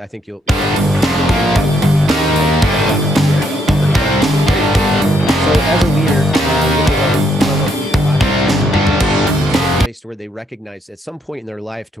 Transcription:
0.48 picked electric bass G1, distorted electric guitar G2 D3 G3, tonewheel organ G3 D4 A4, kick, open hi-hat
0.75 picked electric bass G1, distorted electric guitar G2 D3, open hi-hat
1.02 picked electric bass F1, distorted electric guitar F2 C3 F3, snare, open hi-hat
1.29 picked electric bass A#1, distorted electric guitar A#2 F3 A#3, kick, open hi-hat
1.55 picked electric bass G1, distorted electric guitar G2 D3, kick, open hi-hat
1.82 picked electric bass G1, distorted electric guitar G2 D3, open hi-hat
2.08 picked electric bass D#2, distorted electric guitar D#3 A#3 D#4, tonewheel organ D#4 A#4 F5, snare, open hi-hat
2.36 open hi-hat
2.62 picked electric bass G1, distorted electric guitar G2 D3 G3, tonewheel organ G3 D4 A4, kick, open hi-hat
2.89 picked electric bass G1, distorted electric guitar G2 D3, open hi-hat
3.16 picked electric bass G1, distorted electric guitar G2 D3, snare, open hi-hat
3.42 muted overdriven electric guitar stroke, muted picked electric bass stroke, muted distorted electric guitar stroke, open hi-hat
3.69 picked electric bass G1, distorted electric guitar G2 D3, kick, open hi-hat
3.95 picked electric bass C2, distorted electric guitar C3 G3 C4, kick, open hi-hat
4.20 picked electric bass G1, distorted electric guitar G2 D3, snare, open hi-hat
4.47 picked electric bass G1, distorted electric guitar G2 D3 G3, kick, open hi-hat
4.73 picked electric bass G1, distorted electric guitar G2 D3 G3, tonewheel organ A#4, kick, open hi-hat
5.01 picked electric bass G1, distorted electric guitar G2 D3, open hi-hat
5.27 picked electric bass F1, distorted electric guitar F2 C3 F3, snare, open hi-hat
5.53 picked electric bass A#1, distorted electric guitar A#2 F3 A#3, kick, open hi-hat
5.81 picked electric bass G1, distorted electric guitar G2 D3, kick, open hi-hat
6.07 picked electric bass G1, distorted electric guitar G2 D3, open hi-hat
6.33 picked electric bass D#2, distorted electric guitar D#3 A#3 D#4, tonewheel organ D#4 F5, snare, open hi-hat
6.62 open hi-hat
6.86 picked electric bass G1, distorted electric guitar G2 D3 G3, tonewheel organ G3 D4 A4, kick, open hi-hat
7.13 picked electric bass G1, distorted electric guitar G2 D3, open hi-hat
7.40 picked electric bass G1, distorted electric guitar G2 D3, snare, open hi-hat
7.66 muted overdriven electric guitar stroke, muted picked electric bass stroke, muted distorted electric guitar stroke, open hi-hat
7.94 picked electric bass G1, distorted electric guitar G2 D3, kick, open hi-hat
8.20 picked electric bass C2, distorted electric guitar C3 G3 C4, kick, open hi-hat
8.47 picked electric bass G1, distorted electric guitar G2 D3, snare
8.61 high tom
8.73 picked electric bass G1, distorted electric guitar G2 D3 G3, mid tom
8.87 floor tom
9.00 picked electric bass G1, distorted electric guitar G2 D3 G3, tonewheel organ C4, kick, crash
9.27 picked electric bass G1, distorted electric guitar G2 D3, open hi-hat
9.54 picked electric bass F1, distorted electric guitar F2 C3 F3, snare, open hi-hat
9.80 picked electric bass A#1, distorted electric guitar A#2 F3 A#3, kick, open hi-hat

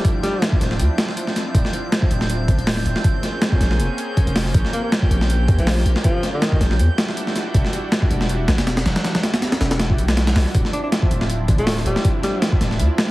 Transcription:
Already playing: analog synth pad F3 C4 D4 E4, synth texture G6
0.05 kick, closed hi-hat
0.23 tenor saxophone G3, snare, closed hi-hat
0.42 snare, closed hi-hat
0.52 kick
0.61 808-style bass D1, snare, closed hi-hat
0.71 snare
0.79 808-style bass D2, closed hi-hat
0.98 snare, closed hi-hat
1.09 snare
1.17 closed hi-hat
1.27 snare
1.36 snare, closed hi-hat
1.55 808-style bass D1, kick, closed hi-hat
1.65 snare
1.73 closed hi-hat
1.92 snare, closed hi-hat
2.02 kick
2.11 808-style bass D1, closed hi-hat
2.21 snare
2.30 closed hi-hat
2.48 808-style bass G1, kick, closed hi-hat
2.58 808-style bass D1, closed hi-hat
2.67 snare, open hi-hat
2.77 snare
2.86 808-style bass D1, closed hi-hat
2.96 snare
3.04 analog synth pad A#3 C#4 G#4, kick, closed hi-hat
3.23 snare, closed hi-hat
3.42 snare, closed hi-hat
3.52 kick
3.60 808-style bass A#1, snare, closed hi-hat
3.71 snare
3.79 808-style bass F1, closed hi-hat
3.98 closed hi-hat
4.17 kick, closed hi-hat
4.27 808-style bass F1, closed hi-hat
4.36 snare, open hi-hat
4.46 snare
4.54 808-style bass A#1, analog synth pad G4, kick, closed hi-hat
4.65 snare
4.73 tenor saxophone A#3, closed hi-hat
4.83 tenor saxophone A#3
4.92 snare, closed hi-hat
5.02 kick
5.10 808-style bass A#1, closed hi-hat
5.21 snare
5.30 closed hi-hat
5.48 808-style bass D#2, kick, closed hi-hat
5.58 808-style bass A#1, tenor saxophone F3, closed hi-hat
5.67 snare, open hi-hat
5.77 snare
5.85 808-style bass A#1, closed hi-hat
5.96 snare
6.04 tenor saxophone F3, kick, closed hi-hat
6.23 snare, closed hi-hat
6.34 tenor saxophone D#3
6.42 snare, closed hi-hat
6.52 kick
6.61 808-style bass A#1, snare, closed hi-hat
6.71 snare
6.79 808-style bass E2, analog synth pad G3 D4 E4 F#4, closed hi-hat
6.98 snare, closed hi-hat
7.08 snare
7.17 closed hi-hat
7.27 snare
7.36 snare, closed hi-hat
7.54 808-style bass E1, kick, closed hi-hat
7.65 snare
7.73 closed hi-hat
7.92 snare, closed hi-hat
8.02 kick
8.11 808-style bass E1, closed hi-hat
8.21 snare
8.29 closed hi-hat
8.48 808-style bass A1, snare, closed hi-hat
8.58 808-style bass E1, snare, closed hi-hat
8.67 snare, closed hi-hat
8.77 snare, closed hi-hat
8.86 808-style bass E1, snare, closed hi-hat
8.96 snare, closed hi-hat
9.04 snare, closed hi-hat
9.15 snare, closed hi-hat
9.23 snare, closed hi-hat
9.34 snare, closed hi-hat
9.42 snare, closed hi-hat
9.52 snare, closed hi-hat
9.61 808-style bass E1, snare, closed hi-hat
9.71 snare, closed hi-hat
9.80 snare, closed hi-hat
9.90 kick
9.98 808-style bass B1, closed hi-hat
10.08 snare, closed hi-hat
10.17 snare, closed hi-hat
10.27 snare, closed hi-hat
10.36 808-style bass B1, snare, open hi-hat
10.46 snare
10.54 808-style bass D1, analog synth pad F3 C4 D4 E4, kick, closed hi-hat
10.65 snare
10.73 tenor saxophone D4, closed hi-hat
10.83 tenor saxophone D4
10.92 snare, closed hi-hat
11.02 kick
11.11 808-style bass D1, closed hi-hat
11.21 snare
11.30 closed hi-hat
11.48 808-style bass G1, kick, closed hi-hat
11.58 808-style bass D1, tenor saxophone A3, closed hi-hat
11.67 snare, open hi-hat
11.77 snare
11.86 808-style bass D1, tenor saxophone G3, closed hi-hat
11.96 snare
12.05 kick, closed hi-hat
12.23 tenor saxophone G3, snare, closed hi-hat
12.42 snare, closed hi-hat
12.52 kick
12.61 808-style bass D1, snare, closed hi-hat
12.71 snare
12.79 808-style bass D2, closed hi-hat
12.98 snare, closed hi-hat

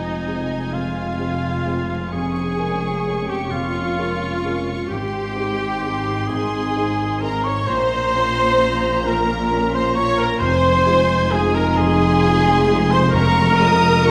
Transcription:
Already playing: grand piano F1 F2 G#3 C4 F4, double bass section F1, cello section F2, french horn section G#3 C4, viola section D#4, oboe D#4, violin section D#5 G#5, flute D#5
0.27 grand piano G#3 C4 F4
0.73 grand piano F1 F2, viola section F4, oboe F4, flute F5, violin section F5
1.19 grand piano G#3 C4 F4
1.67 grand piano G#3 C4 F4
2.11 grand piano F1 F2, french horn section A#3 C#4, oboe G#4, viola section G#4, violin section G#5 C#6, flute G#5
2.58 grand piano G#3 C#4 A#4
3.06 grand piano G#3 C#4 A#4
3.27 oboe G4, viola section G4, violin section G5, flute G5
3.50 grand piano F1 F2, oboe F4, viola section F4, violin section F5, flute F5
3.98 grand piano G#3 C#4 A#4
4.44 grand piano G#3 C#4 A#4
4.88 grand piano G#1 G#2, cello section G#2, french horn section C4 D#4, oboe G4, viola section G4, flute G5, violin section G5 C6
4.92 double bass section G#1
5.36 grand piano G#3 C4 D#4
5.82 grand piano G#3 C4 D#4
6.27 grand piano G#1 G#2, oboe G#4, viola section G#4, violin section G#5, flute G#5
6.76 grand piano C4 D#4 G#4
7.21 grand piano C4 D#4 G#4, oboe A#4, viola section A#4, flute A#5, violin section A#5
7.44 oboe C#5, viola section C#5, flute C#6, violin section C#6
7.65 double bass section A#1, grand piano A#1 A#2, cello section A#2, french horn section C#4 F4, oboe C5, viola section C5, violin section A#5 C6, flute C6
8.15 grand piano A#3 C#4 F4
8.60 grand piano A#3 C#4
9.04 grand piano A#1 A#2, viola section A#4, oboe A#4, flute A#5, violin section A#5
9.51 grand piano A#3 C#4 F4
9.71 viola section C5, oboe C5, violin section C6, flute C6
9.95 grand piano A#3 C#4 F4, oboe C#5, viola section C#5, flute C#6, violin section C#6
10.17 oboe A#4, viola section A#4, flute A#5, violin section A#5
10.39 double bass section F1, grand piano F1 F2, timpani F2, cello section F2, french horn section G#3 D#4, oboe C5, viola section C5, violin section G#5 C6, flute C6
10.86 grand piano G#3 D#4 F4
11.31 grand piano G#3 D#4 F4, oboe G#4, viola section G#4, violin section G#5, flute G#5
11.54 oboe A#4, viola section A#4, violin section A#5, flute A#5
11.75 grand piano F1 F2, oboe G#4, viola section G#4, violin section G#5 C6, flute G#5
12.22 grand piano G#3 D#4 F4
12.67 grand piano G#3 D#4 F4
12.91 oboe C5, viola section C5, violin section C6, flute C6
13.13 grand piano F1 F2, timpani F2, french horn section C#4, viola section A#4, oboe A#4, flute A#5, violin section A#5 C#6
13.58 grand piano G#3 C#4 F4, violin section D#6
14.04 grand piano G#3 C#4 F4, violin section C#6

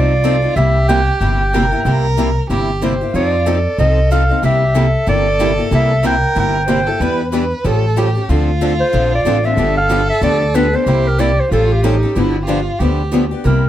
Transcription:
Already playing: upright bass C2, steel-string acoustic guitar F3 C4 D#4 A4, violin F4, clarinet D5
0.24 steel-string acoustic guitar F3 C4 D#4 A4
0.42 steel-string acoustic guitar C4 D#4 A4
0.56 upright bass C2, steel-string acoustic guitar C3 G3 A#3 E4 G4, violin G4, clarinet E5
0.88 steel-string acoustic guitar C3 G3 A#3 E4 G4, clarinet G5
1.21 upright bass G1, steel-string acoustic guitar C3 G3 A#3 E4 G4, clarinet G5
1.53 steel-string acoustic guitar C3 G3 A#3 E4 G4, violin A#4
1.71 steel-string acoustic guitar A#3 E4 G4
1.85 upright bass C2, steel-string acoustic guitar C3 G3 A#3 E4 G4, violin A#4
2.17 steel-string acoustic guitar C3 G3 A#3 E4 G4
2.50 upright bass G1, steel-string acoustic guitar C3 G3 A#3 E4 G4, violin G4
2.82 steel-string acoustic guitar C3 G3 A#3 E4 G4, clarinet C5
3.01 steel-string acoustic guitar A#3 E4 G4
3.13 upright bass F2, steel-string acoustic guitar F3 C4 D#4 A4, violin F4, clarinet D5
3.46 steel-string acoustic guitar F3 C4 D#4 A4, violin A4
3.78 upright bass C2, steel-string acoustic guitar F3 C4 D#4 A4, clarinet D#5
4.11 steel-string acoustic guitar F3 C4 D#4 A4, clarinet F5
4.29 steel-string acoustic guitar C4 D#4 A4
4.43 upright bass C2, steel-string acoustic guitar C3 G3 A#3 E4 G4, violin G4, clarinet E5
4.75 steel-string acoustic guitar C3 G3 A#3 E4 G4, violin A4
5.07 upright bass G1, steel-string acoustic guitar C3 G3 A#3 E4 G4, clarinet D5
5.40 steel-string acoustic guitar C3 G3 A#3 E4 G4
5.58 steel-string acoustic guitar A#3 E4 G4
5.71 upright bass C2, steel-string acoustic guitar C3 G3 A#3 E4 G4, clarinet E5
6.04 steel-string acoustic guitar C3 G3 A#3 E4 G4, violin A#4, clarinet G5
6.36 upright bass G1, steel-string acoustic guitar C3 G3 A#3 E4 G4, clarinet G5
6.68 steel-string acoustic guitar C3 G3 A#3 E4 G4, violin C5
6.87 steel-string acoustic guitar A#3 E4 G4, violin A4
7.00 upright bass E2, steel-string acoustic guitar E3 G3 B3 D4 E4 G4 B4, violin B4
7.32 steel-string acoustic guitar E3 G3 B3 D4 E4 G4 B4, violin B4
7.64 upright bass A1, steel-string acoustic guitar F3 G3 C#4 G4 A4, violin A4
7.96 steel-string acoustic guitar F3 G3 C#4 G4 A4, violin G4
8.15 steel-string acoustic guitar C#4 G4 A4
8.29 upright bass D2, steel-string acoustic guitar D3 F3 C4 D4 A4, violin F4
8.61 steel-string acoustic guitar D3 F3 C4 D4 A4
8.80 clarinet C5
8.92 upright bass A#1, steel-string acoustic guitar D3 F3 C4 D4 A4
9.15 clarinet D5
9.25 upright bass A1, steel-string acoustic guitar D3 F3 C4 D4 A4
9.44 steel-string acoustic guitar C4 D4 A4, clarinet E5
9.57 upright bass G1, steel-string acoustic guitar D3 F3 B3 D4 G4, violin A4
9.78 clarinet F5
9.90 steel-string acoustic guitar D3 F3 B3 D4 G4
10.09 clarinet E5
10.22 upright bass D2, steel-string acoustic guitar D3 F3 B3 D4 G4, clarinet D5
10.54 steel-string acoustic guitar D3 F3 B3 D4 G4, clarinet B4
10.73 steel-string acoustic guitar B3 D4 G4, clarinet C5
10.86 upright bass C2, steel-string acoustic guitar C3 G3 A#3 E4 G4, violin G4
11.08 clarinet A#4
11.18 steel-string acoustic guitar C3 G3 A#3 E4 G4, clarinet D5
11.40 clarinet C5
11.51 upright bass A1, steel-string acoustic guitar F3 G3 C#4 G4 A4, violin F4, clarinet A4
11.72 clarinet G4
11.84 steel-string acoustic guitar F3 G3 C#4 G4 A4, violin D#4
12.03 steel-string acoustic guitar C#4 G4 A4
12.16 upright bass G1, steel-string acoustic guitar D3 F3 B3 D4 G4, violin E4
12.43 violin F4 G4
12.48 steel-string acoustic guitar D3 F3 B3 D4 G4
12.79 upright bass D2, steel-string acoustic guitar D3 F3 B3 D4 G4, violin G4
13.13 steel-string acoustic guitar D3 F3 B3 D4 G4
13.31 steel-string acoustic guitar B3 D4 G4
13.45 upright bass C2, steel-string acoustic guitar C3 G3 A#3 E4 G4, clarinet A#4

